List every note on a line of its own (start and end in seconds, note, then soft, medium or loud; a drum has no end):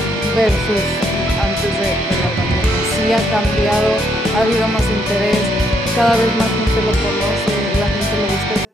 0.00 0.11 G1 medium
0.00 0.47 G2 medium
0.00 0.47 D3 medium
0.00 0.23 G3 loud
0.00 0.22 A#3 loud
0.00 0.21 D4 loud
0.00 0.20 G4 loud
0.00 0.31 A#4 medium
0.21 0.39 G1 medium
0.21 0.48 G3 soft
0.21 0.48 A#3 medium
0.21 0.47 D4 medium
0.21 0.47 G4 medium
0.21 closed hi-hat medium
0.47 0.65 E1 loud
0.47 1.02 E2 medium
0.47 1.02 B2 medium
0.47 0.76 E3 medium
0.47 0.75 G3 medium
0.47 0.74 B3 medium
0.47 0.73 E4 medium
0.47 0.75 B4 medium
0.47 kick loud
0.47 closed hi-hat medium
0.73 0.92 E1 medium
0.73 1.01 G3 medium
0.73 1.02 B3 medium
0.73 1.03 E4 medium
0.73 1.01 D5 medium
0.73 closed hi-hat medium
0.78 1.00 E3 medium
1.01 1.36 E1 medium
1.01 1.56 E2 medium
1.01 1.56 B2 medium
1.01 1.84 E3 medium
1.01 1.83 G3 medium
1.01 1.81 B3 medium
1.01 1.80 E4 medium
1.01 1.27 E5 loud
1.01 snare loud
1.01 closed hi-hat loud
1.29 2.08 E3 medium
1.29 2.10 G3 medium
1.29 2.10 B3 medium
1.29 2.11 E4 medium
1.29 2.33 E5 medium
1.29 kick medium
1.29 closed hi-hat medium
1.43 kick medium
1.57 1.73 D1 medium
1.57 closed hi-hat loud
1.81 2.00 E1 medium
1.81 2.09 E3 medium
1.81 2.10 G3 medium
1.81 2.10 B3 medium
1.81 2.11 E4 medium
1.81 closed hi-hat medium
2.09 2.27 E1 medium
2.09 2.61 E2 loud
2.09 2.62 B2 medium
2.09 2.37 E3 loud
2.09 2.36 G3 loud
2.09 2.36 B3 loud
2.09 2.34 E4 loud
2.09 snare medium
2.24 mid tom medium
2.35 2.54 E1 medium
2.35 2.63 E3 medium
2.35 2.63 G3 medium
2.35 2.62 B3 medium
2.35 2.61 E4 medium
2.35 mid tom medium
2.51 floor tom medium
2.62 2.80 D1 medium
2.62 3.17 D2 medium
2.62 3.16 A2 medium
2.62 2.91 D3 medium
2.62 2.90 A3 medium
2.62 2.89 F#4 medium
2.62 2.91 A4 medium
2.62 4.78 A4 medium
2.62 6.91 F#5 medium
2.62 8.65 D6 medium
2.62 kick loud
2.62 crash loud
2.89 3.07 D1 medium
2.89 3.17 D3 medium
2.89 3.18 A3 medium
2.89 3.20 F#4 medium
2.89 3.45 D5 medium
2.89 closed hi-hat medium
3.17 3.34 G1 medium
3.17 3.71 D2 medium
3.17 4.24 A2 medium
3.17 4.00 D3 medium
3.17 3.98 A3 medium
3.17 3.96 F#4 medium
3.17 snare loud
3.17 closed hi-hat medium
3.44 3.61 D1 medium
3.44 4.25 D3 medium
3.44 4.25 A3 medium
3.44 4.26 F#4 medium
3.44 3.70 C#5 medium
3.44 kick medium
3.44 closed hi-hat medium
3.58 kick medium
3.71 3.88 D1 medium
3.71 3.99 C#5 medium
3.71 closed hi-hat medium
3.97 4.15 D1 medium
3.97 4.25 D3 soft
3.97 4.25 A3 medium
3.97 4.26 F#4 medium
3.97 4.24 B4 medium
3.97 closed hi-hat medium
4.24 4.42 D1 medium
4.24 4.77 D2 medium
4.24 4.77 A2 medium
4.24 4.53 D3 loud
4.24 4.52 A3 loud
4.24 4.50 F#4 loud
4.24 4.53 A4 medium
4.24 snare loud
4.24 closed hi-hat loud
4.51 4.69 A#1 medium
4.51 4.78 D3 medium
4.51 4.78 A3 medium
4.51 4.77 F#4 medium
4.51 4.78 A4 medium
4.51 closed hi-hat medium
4.78 4.95 B1 medium
4.78 5.32 B2 medium
4.78 5.32 F#3 medium
4.78 5.06 B3 loud
4.78 5.06 D4 loud
4.78 5.04 F#4 medium
4.78 5.04 B4 medium
4.78 6.92 B4 medium
4.78 5.03 B4 loud
4.78 kick loud
4.78 closed hi-hat medium
5.05 5.23 B1 medium
5.05 5.30 B3 medium
5.05 5.32 D4 medium
5.05 5.33 F#4 medium
5.05 5.33 B4 medium
5.05 5.31 D5 medium
5.05 closed hi-hat medium
5.31 5.65 B1 medium
5.31 5.87 B2 medium
5.31 5.87 F#3 medium
5.31 6.14 B3 medium
5.31 6.13 D4 medium
5.31 6.12 F#4 medium
5.31 6.10 B4 medium
5.31 5.73 D5 loud
5.31 snare loud
5.31 closed hi-hat loud
5.59 6.38 B3 medium
5.59 6.39 D4 medium
5.59 6.40 F#4 medium
5.59 6.41 B4 medium
5.59 kick medium
5.59 closed hi-hat medium
5.73 5.86 C#5 loud
5.73 kick medium
5.86 6.02 A1 medium
5.86 6.01 C#5 loud
5.86 closed hi-hat medium
6.01 6.15 B4 medium
6.12 6.30 B1 medium
6.12 6.39 B3 medium
6.12 6.39 D4 medium
6.12 6.40 F#4 medium
6.12 6.66 A4 medium
6.12 6.41 B4 medium
6.12 closed hi-hat medium
6.38 6.56 B1 medium
6.38 6.91 B2 medium
6.38 6.92 F#3 loud
6.38 6.68 B3 loud
6.38 6.66 D4 loud
6.38 6.66 F#4 loud
6.38 6.64 B4 loud
6.38 snare loud
6.38 closed hi-hat loud
6.66 6.95 B1 medium
6.66 6.93 B3 medium
6.66 6.93 D4 medium
6.66 6.92 F#4 medium
6.66 6.92 A4 medium
6.66 6.92 B4 medium
6.66 kick medium
6.66 closed hi-hat medium
6.92 7.10 G1 medium
6.92 7.47 G2 medium
6.92 7.47 D3 medium
6.92 7.22 G3 medium
6.92 7.20 A#3 loud
6.92 7.20 D4 loud
6.92 8.65 G4 medium
6.92 7.19 G4 loud
6.92 8.65 A#4 medium
6.92 7.19 A#4 medium
6.92 kick loud
6.92 crash medium
7.19 7.37 G1 medium
7.19 7.46 G3 medium
7.19 7.47 A#3 medium
7.19 7.48 D4 medium
7.19 7.49 G4 medium
7.19 7.46 D5 medium
7.19 closed hi-hat medium
7.46 7.64 C#2 medium
7.46 8.01 G2 medium
7.46 8.01 D3 medium
7.46 8.29 G3 medium
7.46 8.28 A#3 medium
7.46 8.27 D4 medium
7.46 8.26 G4 medium
7.46 8.00 D5 loud
7.46 snare loud
7.46 closed hi-hat medium
7.73 7.91 G1 medium
7.73 8.53 G3 medium
7.73 8.54 A#3 medium
7.73 8.55 D4 medium
7.73 8.55 G4 medium
7.73 kick medium
7.73 closed hi-hat medium
7.88 kick medium
8.01 8.18 G1 medium
8.01 8.15 E5 loud
8.01 closed hi-hat medium
8.15 8.29 D5 medium
8.27 8.45 G1 loud
8.27 8.55 G3 medium
8.27 8.56 A#3 medium
8.27 8.56 D4 medium
8.27 8.57 G4 medium
8.27 8.65 F#5 medium
8.27 closed hi-hat medium
8.55 8.65 G1 medium
8.55 8.65 G2 medium
8.55 8.65 D3 loud
8.55 8.65 G3 medium
8.55 8.65 A#3 loud
8.55 8.65 D4 loud
8.55 8.65 G4 loud
8.55 snare loud
8.55 closed hi-hat loud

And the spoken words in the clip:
versus antes de, de, la pandemia. Sí ha cambiado, ha habido más interés, cada vez más gente lo conoce, la gente lo busca.